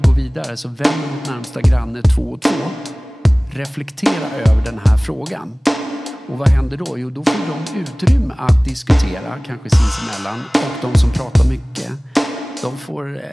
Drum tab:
CC |----------------|----------------|----------------|x---------------|
HH |x-x-x-xxx-x-x-x-|x-x-x-xxx-x-x-x-|x-x-x-xxx-xx----|o-o-o-ooo-o-o-o-|
SD |----o-------o---|----o-------o---|----o-------o---|----o-------o---|
BD |o-------o-o-----|o-----o-o-------|o-------o-o-o---|o-----o-o-------|